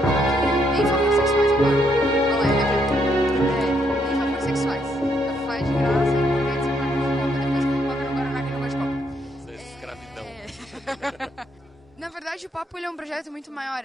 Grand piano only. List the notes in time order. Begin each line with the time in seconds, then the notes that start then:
0.03 C#2
0.43 C#4
0.78 G#4
1.18 C#5
1.59 G#4
2.02 C#4
2.44 C#2
2.91 C#4
3.40 A#4
3.90 C#5
4.43 A#4
5.02 C#4
5.61 C#2
5.68 C#3
5.74 C#4
5.82 F4
5.88 G#4
5.95 F5